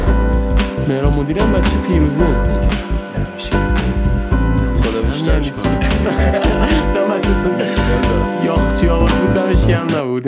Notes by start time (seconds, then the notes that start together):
0.06 A1 G3 C4 D4 B4, kick, closed hi-hat
0.33 kick, closed hi-hat
0.50 G1, kick, closed hi-hat
0.59 snare, clap, closed hi-hat
0.77 C2
0.86 open hi-hat
1.03 A1, kick, closed hi-hat
1.13 closed hi-hat
1.30 A1
1.39 A1 G3 C4 D4 B4, snare, closed hi-hat
1.56 kick, closed hi-hat
1.65 D2, snare, clap, closed hi-hat
1.92 D2, closed hi-hat
2.10 closed hi-hat
2.19 G1 G3 D4 F4 B4, closed hi-hat
2.45 kick, closed hi-hat
2.63 F1, kick, closed hi-hat
2.71 snare, clap, closed hi-hat
2.90 A1
2.98 open hi-hat
3.16 G1, closed hi-hat
3.25 closed hi-hat
3.43 G1
3.51 G1 G3 D4 F4 B4, snare, closed hi-hat
3.69 kick, closed hi-hat
3.77 B1, snare, clap, closed hi-hat
3.96 kick
4.05 E1, kick, closed hi-hat
4.22 closed hi-hat
4.31 A1 G3 C4 D4 B4, kick, closed hi-hat
4.58 kick, closed hi-hat
4.75 G1, kick, closed hi-hat
4.84 snare, clap, closed hi-hat
5.02 C2
5.11 open hi-hat
5.28 A1, kick, closed hi-hat
5.38 closed hi-hat
5.55 A1
5.64 A1 G3 C4 D4 G4, snare, closed hi-hat
5.82 kick, closed hi-hat
5.90 D2, snare, clap, closed hi-hat
6.09 B4 G5
6.17 D2 G4 E5, closed hi-hat
6.35 D5, closed hi-hat
6.44 G1 G3 D4 F4, kick, snare, crash
6.51 B4
6.70 G1 G3 D4 F4, kick, snare
6.78 B4
7.23 G1 G3 D4 F4 B4, kick, snare
7.76 G1 G3 D4 F4 B4, kick, snare
8.03 G1 G3 D4 F4 B4, kick, snare, crash
8.56 A1 G3 C4 D4 B4, kick, closed hi-hat, crash, tambourine
8.82 A2, kick, closed hi-hat
9.00 A2, kick, closed hi-hat
9.08 A1 G3 C4 D4 B4, snare, clap, closed hi-hat, tambourine
9.26 A1
9.36 open hi-hat, tambourine
9.53 A1, kick, closed hi-hat
9.62 A2, closed hi-hat, tambourine
9.89 A2, snare, closed hi-hat, tambourine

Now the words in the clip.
مهران مدیری هم بچه پیروزیه مثل اینکه. دمش گرم. دمش خدا بیشترش یعنی کنه؟ مثلا بچه تون سوال دارم. یاخچی آباد بود؟ دمش گرم نبود.